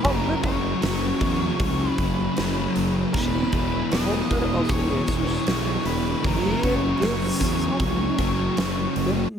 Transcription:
0.04 fingered electric bass F#1, distorted electric guitar F#2 C#3 F#3, lead electric guitar B4, kick, open hi-hat
0.15 lead electric guitar A#4
0.43 fingered electric bass F#1, distorted electric guitar C#3 F#3, lead electric guitar C#5, kick, open hi-hat
0.82 fingered electric bass F#1, distorted electric guitar F#2 C#3 F#3, snare, open hi-hat
1.19 fingered electric bass E2, distorted electric guitar C#3 F#3, kick, open hi-hat
1.60 fingered electric bass C#2, kick, open hi-hat
1.90 lead electric guitar B4
1.97 fingered electric bass F#1, distorted electric guitar C#3 F#3, kick, open hi-hat
2.36 fingered electric bass F#1, distorted electric guitar F#2 C#3 F#3, snare, open hi-hat
2.76 fingered electric bass F#1, open hi-hat
3.13 fingered electric bass E1, distorted electric guitar E2 B2, lead electric guitar B4, kick, open hi-hat
3.17 distorted electric guitar E3
3.52 fingered electric bass E1, distorted electric guitar B2 E3, kick, open hi-hat
3.92 fingered electric bass E1, distorted electric guitar E2 B2 E3, lead electric guitar D#5, snare, open hi-hat
4.31 fingered electric bass E1, distorted electric guitar E3, kick, open hi-hat
4.35 distorted electric guitar B2
4.69 fingered electric bass E1, lead electric guitar C#5, kick, open hi-hat
5.07 fingered electric bass E1, distorted electric guitar B2 E3, kick, open hi-hat
5.46 fingered electric bass B1, distorted electric guitar E2 B2 E3, snare, open hi-hat
5.85 fingered electric bass E1, lead electric guitar B4, open hi-hat
6.24 fingered electric bass F#1, distorted electric guitar F#2 C#3 F#3, lead electric guitar A#4, kick, open hi-hat
6.63 fingered electric bass F#1, distorted electric guitar C#3 F#3, lead electric guitar C#5, kick, open hi-hat
7.01 fingered electric bass F#1, distorted electric guitar F#2 C#3 F#3, snare, open hi-hat
7.40 fingered electric bass E2, distorted electric guitar C#3 F#3, kick, open hi-hat
7.80 fingered electric bass C#2, kick, open hi-hat
8.19 fingered electric bass F#1, distorted electric guitar C#3 F#3, kick, open hi-hat
8.56 fingered electric bass F#1, distorted electric guitar F#2 C#3 F#3, snare, open hi-hat
8.96 fingered electric bass F#1, open hi-hat

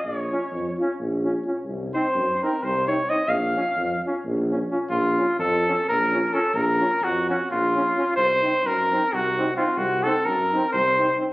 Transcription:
0.01 tuba A#1, flugelhorn D5
0.18 flugelhorn C#5
0.31 trombone C#4, euphonium F4
0.52 tuba F2
0.79 trombone C#4, euphonium F4
1.00 tuba A#1
1.25 trombone C#4, euphonium F4
1.45 trombone C#4, euphonium F4
1.65 tuba C2
1.93 trombone C4, euphonium D#4, flugelhorn C5
2.15 tuba F#2
2.43 trombone C4, euphonium D#4, flugelhorn A#4
2.63 tuba C2, flugelhorn C5
2.87 trombone C4, euphonium D#4, flugelhorn C#5
3.08 trombone C4, euphonium D#4, flugelhorn D#5
3.28 tuba A#1, flugelhorn F5
3.56 trombone C#4, euphonium F4
3.76 tuba F2
4.05 trombone C#4, euphonium F4
4.25 tuba A#1
4.50 trombone C#4, euphonium F4
4.70 trombone C#4, euphonium F4
4.90 tuba A#1, flugelhorn F4
5.18 trombone C#4, euphonium F4
5.38 tuba F2, flugelhorn A4
5.68 trombone C#4, euphonium F4
5.89 tuba A#1, flugelhorn A#4
6.13 trombone C#4, euphonium F4
6.33 trombone C#4, euphonium F4, flugelhorn A4
6.53 tuba A#1, flugelhorn A#4
6.80 trombone C#4, euphonium F4
7.02 tuba F2, flugelhorn F#4
7.29 trombone C#4, euphonium F4, flugelhorn F#4
7.51 tuba A#1, flugelhorn F4
7.75 trombone C#4, euphonium F4
7.96 trombone C#4, euphonium F4
8.16 tuba C2, flugelhorn C5
8.42 trombone C4, euphonium D#4
8.65 tuba F#2, flugelhorn A#4
8.92 trombone C4, euphonium D#4
9.13 tuba C2, flugelhorn F#4
9.37 trombone C4, euphonium D#4
9.56 trombone C4, euphonium D#4, flugelhorn F4
9.77 tuba C2, flugelhorn F#4
10.03 trombone C4, euphonium D#4, flugelhorn A4
10.25 tuba F#2, flugelhorn A#4
10.52 trombone C4, euphonium D#4
10.72 tuba C2, flugelhorn C5
10.98 trombone C4, euphonium D#4
11.16 trombone C4, euphonium D#4

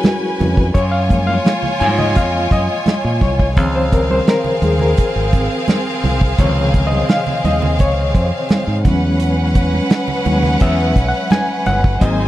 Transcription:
Already playing: reed electric piano F#3 G#3 C#4 E4 F#4 G#4 A#4 B4, violin section C#4 B4 G#5
0.03 snare, closed hi-hat, high conga
0.39 fingered electric bass F2, snare, open hi-hat, muted conga, high conga, low conga
0.57 kick
0.74 fingered electric bass F#2, violin section F4 C#5 G#5, reed electric piano C#5, kick, closed hi-hat
0.91 reed electric piano F5
1.08 reed electric piano F3 G#3 A#3, kick, closed hi-hat, muted conga
1.27 reed electric piano F5, high conga
1.45 snare, closed hi-hat, muted conga
1.63 low conga
1.80 fingered electric bass G#2, reed electric piano G#5, closed hi-hat, muted conga, high conga
1.98 reed electric piano D#5, snare, low conga
2.15 fingered electric bass F2, reed electric piano F5, kick, closed hi-hat, muted conga
2.51 fingered electric bass F#2, reed electric piano D#5, kick, closed hi-hat
2.86 snare, closed hi-hat, muted conga, high conga
3.05 fingered electric bass A#2
3.21 fingered electric bass C2, reed electric piano C#5, kick, snare, open hi-hat, muted conga, high conga, low conga
3.39 kick
3.56 fingered electric bass C#2, reed electric piano D#3 F3 C4, violin section C4 G#4 F5, kick, closed hi-hat
3.76 reed electric piano C5
3.92 reed electric piano A#4, kick, closed hi-hat
4.10 reed electric piano C5, high conga
4.27 reed electric piano A#4, snare, closed hi-hat
4.44 low conga
4.62 fingered electric bass D#2, reed electric piano G#4, closed hi-hat, high conga
4.79 reed electric piano A#4, low conga
4.97 kick, closed hi-hat
5.16 fingered electric bass G#1
5.33 kick, closed hi-hat, muted conga
5.68 snare, closed hi-hat, muted conga, high conga
6.03 fingered electric bass C2, snare, open hi-hat, high conga, low conga
6.21 kick
6.38 fingered electric bass C#2, reed electric piano C3 D#3 F3 C#5, kick, closed hi-hat, muted conga
6.74 kick, closed hi-hat
6.87 reed electric piano D#5
6.92 high conga
7.09 reed electric piano F5, snare, closed hi-hat
7.27 low conga
7.44 fingered electric bass D#2, reed electric piano D#5, closed hi-hat, muted conga, high conga
7.62 low conga
7.79 fingered electric bass C#2, reed electric piano C#5, kick, closed hi-hat
8.15 fingered electric bass F2, reed electric piano C5, kick, closed hi-hat
8.49 snare, closed hi-hat, high conga
8.67 fingered electric bass G#2
8.84 fingered electric bass E2, reed electric piano F#3 G#3 C#4, violin section C#4 B4 F#5, kick, snare, closed hi-hat, high conga, low conga
9.20 closed hi-hat, muted conga
9.55 kick, closed hi-hat, muted conga
9.73 high conga
9.90 snare, closed hi-hat, muted conga
10.08 low conga
10.25 fingered electric bass D#2, reed electric piano F#3 G#3 C#4, closed hi-hat, muted conga, high conga
10.43 snare, low conga
10.60 fingered electric bass E2, reed electric piano E5, kick, closed hi-hat, muted conga
10.95 fingered electric bass B1, kick, closed hi-hat, muted conga
11.09 reed electric piano F#5
11.30 reed electric piano G#5, snare, closed hi-hat, muted conga, high conga
11.66 fingered electric bass G1, reed electric piano F#5, snare, closed hi-hat, high conga, low conga
11.84 kick
12.00 fingered electric bass G#1, reed electric piano F#3 A#3 C4 D#5, violin section D#4 C5 G#5, kick, closed hi-hat

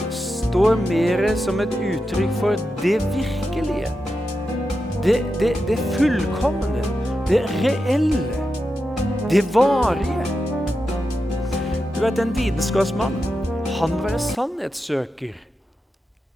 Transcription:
Already playing: upright bass D#2, nylon-string guitar D#3
0.00 nylon-string guitar G3 C4 F4
0.22 trombone A#3, closed hi-hat
0.42 upright bass A#1, nylon-string guitar A#2, kick, closed hi-hat
0.64 nylon-string guitar G3 C4 F4, cross-stick, closed hi-hat
0.86 trombone D4, closed hi-hat
1.06 nylon-string guitar C4 G4 B4, trombone C4, closed hi-hat
1.28 upright bass A1, nylon-string guitar A3, kick, cross-stick, closed hi-hat
1.49 upright bass A1, closed hi-hat
1.53 trombone A3
1.70 nylon-string guitar C4 G4 B4, closed hi-hat
1.92 closed hi-hat
2.12 upright bass G#1, nylon-string guitar G#2 F#3 A#3 C4, kick, cross-stick, closed hi-hat
2.18 trombone C4
2.34 nylon-string guitar F#3 A#3 C4, trombone A#3, closed hi-hat
2.57 closed hi-hat
2.77 nylon-string guitar F3 A#3 D4, cross-stick, closed hi-hat
2.81 trombone D4
2.98 upright bass G1, nylon-string guitar G2, kick, closed hi-hat
3.20 upright bass G1, closed hi-hat
3.41 nylon-string guitar F3 A#3 D4, cross-stick, closed hi-hat
3.48 trombone F4
3.64 trombone D4, closed hi-hat
3.84 upright bass D2, nylon-string guitar D3, kick, closed hi-hat
4.05 nylon-string guitar F3 A#3 D4, cross-stick, closed hi-hat
4.28 closed hi-hat
4.48 nylon-string guitar F3 B3 D#4, closed hi-hat
4.70 upright bass G1, nylon-string guitar G2, kick, cross-stick, closed hi-hat
4.90 upright bass G1, trombone A#3, closed hi-hat
5.12 nylon-string guitar F3 B3 D#4, closed hi-hat
5.18 trombone G3
5.34 trombone E3, closed hi-hat
5.55 upright bass D#2, nylon-string guitar G2, kick, cross-stick, closed hi-hat
5.61 trombone F3
5.76 nylon-string guitar F3 B3 D#4, closed hi-hat
5.80 trombone G3
5.98 closed hi-hat
6.04 trombone F3
6.19 trombone F#3, nylon-string guitar G3 A#3 D#4, kick, cross-stick, closed hi-hat
6.40 upright bass C2, nylon-string guitar C3, kick, closed hi-hat
6.46 trombone G3
6.61 upright bass C2, closed hi-hat
6.66 trombone G#3
6.82 nylon-string guitar G3 A#3 D#4, cross-stick, closed hi-hat
6.87 trombone A#3
7.05 trombone C4, closed hi-hat
7.26 nylon-string guitar G2, upright bass G2, kick, closed hi-hat
7.32 trombone A#3
7.47 trombone D#3, nylon-string guitar G3 A#3 D#4, cross-stick, closed hi-hat
7.69 nylon-string guitar G3 A#3 D#4, closed hi-hat
7.90 closed hi-hat
8.10 upright bass C#2, nylon-string guitar C#3 F3 B3 D#4, kick, cross-stick, closed hi-hat
8.33 upright bass C#2, trombone D#4, closed hi-hat
8.54 closed hi-hat
8.58 trombone C#4
8.76 trombone C4, closed hi-hat
8.96 upright bass G#1, nylon-string guitar G#2 F3 B3 D#4, kick, cross-stick, closed hi-hat
9.03 trombone B3
9.19 trombone G#3, closed hi-hat
9.40 closed hi-hat
9.59 nylon-string guitar G3 C4 F4, cross-stick, closed hi-hat
9.63 trombone G#4
9.81 upright bass D#2, nylon-string guitar D#3, kick, closed hi-hat
9.86 trombone G4
10.02 upright bass D#2, trombone F4, closed hi-hat
10.23 nylon-string guitar G3 C4 F4, cross-stick, closed hi-hat
10.28 trombone D#4
10.46 trombone D4, closed hi-hat
10.66 upright bass A#1, nylon-string guitar A#2, kick, closed hi-hat
10.72 trombone C4
10.87 trombone F3, nylon-string guitar G3 C4 F4, cross-stick, closed hi-hat
11.10 closed hi-hat
11.29 nylon-string guitar G3 C4 F4, closed hi-hat
11.51 upright bass D#2, nylon-string guitar D#3 G3 C4 F4, kick, cross-stick, closed hi-hat
11.72 upright bass D#2, closed hi-hat
11.93 nylon-string guitar G3 C4 F4, closed hi-hat
12.16 closed hi-hat
12.36 upright bass A#1, nylon-string guitar A#2, kick, cross-stick, closed hi-hat
12.57 nylon-string guitar G3 C4 F4, closed hi-hat
12.80 closed hi-hat
12.99 nylon-string guitar G3 C4 F4, kick, cross-stick, closed hi-hat
13.22 upright bass D#2, nylon-string guitar D#3, trombone G3, kick, closed hi-hat
13.43 upright bass D#2, trombone A#3, closed hi-hat
13.65 nylon-string guitar G3 C4 F4, cross-stick, closed hi-hat
13.87 trombone D#4, kick, closed hi-hat
14.07 upright bass A#1, nylon-string guitar A#2, trombone D4, kick, closed hi-hat
14.28 nylon-string guitar G3 C4 F4, trombone C4, cross-stick, closed hi-hat

